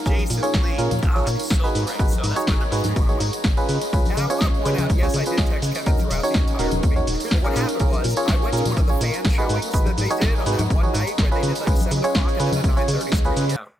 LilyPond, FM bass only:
\new Staff \with { instrumentName = "FM bass" } { \clef bass \time 4/4 \key des \mixolydian \tempo 4 = 124 bes,,16 r16 bes,16 r16 bes,,16 r16 bes,16 bes,16 bes,,8 bes,16 r16 bes,,16 r16 aes,16 r16 | aes,,16 r16 aes,16 r16 aes,,16 r16 aes,16 aes,16 aes,,8 aes,16 r16 aes,,16 r16 des16 r16 | des,16 r16 des16 r16 des,16 r16 des16 des16 des,8 des16 r16 des,16 r16 des16 r16 | ees,16 r16 ees,,16 r16 ees,16 r16 ees,,16 ees,,16 ees,8 ees,,16 r16 ees,16 r16 bes,16 r16 |
bes,,16 r16 bes,16 r16 bes,,16 r16 bes,16 bes,16 bes,,8 bes,16 r16 bes,,16 r16 aes,16 r16 | aes,,16 r16 aes,16 r16 aes,,16 r16 aes,16 aes,16 aes,,8 aes,16 r16 aes,,16 r16 des16 r16 | des,16 r16 des16 r16 des,16 r16 des16 des16 des,16 r16 des16 r16 des,8 des8 | }